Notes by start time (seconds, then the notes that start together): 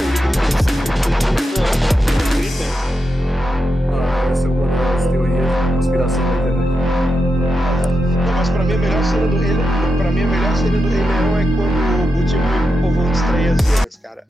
0.00 C2
0.15 closed hi-hat, ride
0.34 F1, closed hi-hat, ride
0.42 snare
0.51 F1, closed hi-hat, ride
0.60 kick, ride
0.68 snare, closed hi-hat, ride
0.86 closed hi-hat, ride
0.94 snare
1.03 closed hi-hat, ride
1.12 E1, ride
1.20 snare, closed hi-hat, ride
1.38 snare, closed hi-hat, ride
1.47 snare
1.55 D#1, closed hi-hat, ride
1.65 snare
1.72 snare, closed hi-hat, ride
1.82 snare, ride
1.90 kick, closed hi-hat, ride
2.00 snare
2.08 F1, snare, closed hi-hat, ride
2.17 kick, snare
2.25 snare, closed hi-hat, ride
2.31 snare
2.34 snare, ride
2.43 F1 F3 C4 C5, crash
8.01 F1 A#3 D#4
13.59 F1 F3 C4 C5, kick, closed hi-hat, crash, ride
13.76 closed hi-hat, ride